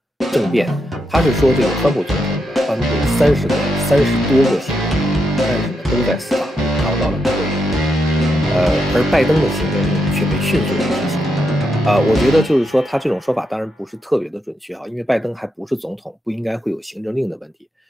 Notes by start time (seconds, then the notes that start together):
0.20 snare
0.32 snare
0.43 high tom
0.56 high tom
0.67 mid tom
0.92 floor tom
1.15 G1 G2 D3 G3, kick, crash
1.39 kick
1.61 A1 A2 E3, snare, crash
1.66 A3
1.84 muted fingered electric bass stroke, muted distorted electric guitar stroke, snare
2.09 G1 G2 D3 G3, kick, crash
2.56 snare, crash
2.79 D2 D3 A3
2.84 D4
3.03 A#1 A#2 F3 A#3, kick, crash
3.27 G1 G2 D3, kick
3.49 G1 G2 D3 G3, snare, crash
3.97 A#1 A#2 F3 A#3, kick, crash
4.20 G1 G2 D3 G3
4.44 muted fingered electric bass stroke, muted distorted electric guitar stroke, snare, crash
4.68 A1 A2 E3 A3
4.91 G1 G2 D3 G3, kick, crash
5.15 kick
5.38 A1 A2 E3 A3, snare, crash
5.61 muted fingered electric bass stroke, muted distorted electric guitar stroke
5.85 G1 G2 D3 G3, kick, crash
6.31 snare, crash
6.56 D2 D3 A3 D4
6.79 A#1 A#2 F3 A#3, kick, crash
7.02 G1 G2 D3, kick
7.25 G1 G2 D3 G3, snare, crash
7.49 snare
7.72 D#2 D#3 A#3 D#4, kick, crash
8.20 snare
8.31 high tom
8.43 G1 G2 D3 G3, mid tom
8.54 floor tom
8.66 G1 G2 D3, kick, crash
8.70 G3
8.90 kick, crash
9.00 crash
9.12 kick, crash
9.23 crash
9.36 kick, crash
9.48 crash
9.59 kick, crash
9.72 crash
9.84 kick, crash
9.95 crash
10.07 kick, crash
10.20 crash
10.31 kick, crash
10.43 crash
10.54 kick, crash
10.68 crash
10.79 snare
10.90 snare
11.02 high tom
11.13 high tom
11.25 high tom
11.37 mid tom
11.48 mid tom
11.61 mid tom
11.73 mid tom
11.85 mid tom
11.97 floor tom
12.09 floor tom
12.15 G1 G2 D3 G3, kick, snare, crash